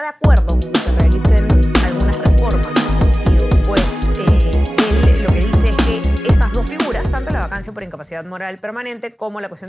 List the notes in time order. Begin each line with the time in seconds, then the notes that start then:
0.24 B1 D#3 B3 F#4 D#5, kick, closed hi-hat
0.37 closed hi-hat
0.49 B1, closed hi-hat
0.62 closed hi-hat
0.74 snare, closed hi-hat
0.87 B1, closed hi-hat
1.00 B1, kick, closed hi-hat
1.12 closed hi-hat
1.25 B1, kick, closed hi-hat
1.38 closed hi-hat
1.50 B1, kick, closed hi-hat
1.63 closed hi-hat
1.75 A#1, snare, closed hi-hat
1.88 closed hi-hat
2.00 B1, closed hi-hat
2.13 closed hi-hat
2.26 G#1 G#4, kick, closed hi-hat
2.38 closed hi-hat
2.51 G#1, closed hi-hat
2.63 closed hi-hat
2.76 snare, closed hi-hat
2.89 G#1, closed hi-hat
3.01 G#1, kick, closed hi-hat
3.14 closed hi-hat
3.26 G#1, kick, closed hi-hat
3.39 closed hi-hat
3.51 G#1, kick, closed hi-hat
3.64 closed hi-hat
3.77 F#1, snare, closed hi-hat
3.90 closed hi-hat
4.02 G#1, closed hi-hat
4.15 closed hi-hat
4.27 C#2 F3 C#4 C#5, kick, closed hi-hat
4.40 closed hi-hat
4.53 C#2, closed hi-hat
4.65 closed hi-hat
4.78 snare, closed hi-hat
4.90 C#2, closed hi-hat
5.03 C#2, kick, closed hi-hat
5.16 closed hi-hat
5.28 C#2, kick, closed hi-hat
5.41 closed hi-hat
5.53 C#2, kick, closed hi-hat
5.66 closed hi-hat
5.79 B1, snare, closed hi-hat
5.92 closed hi-hat
6.04 C#2, closed hi-hat
6.17 closed hi-hat
6.29 F#1 F#3 A#4, kick, closed hi-hat
6.42 closed hi-hat
6.54 F#1, closed hi-hat
6.67 closed hi-hat
6.79 snare, closed hi-hat
6.92 F#1, closed hi-hat
7.05 F#1, kick, closed hi-hat
7.17 closed hi-hat
7.30 F#1, kick, closed hi-hat, high tom
7.43 closed hi-hat, high tom
7.55 F#1, closed hi-hat, mid tom
7.68 closed hi-hat, mid tom
7.80 F1, closed hi-hat, mid tom
7.93 closed hi-hat, mid tom
8.05 F#1, closed hi-hat, floor tom
8.18 closed hi-hat, floor tom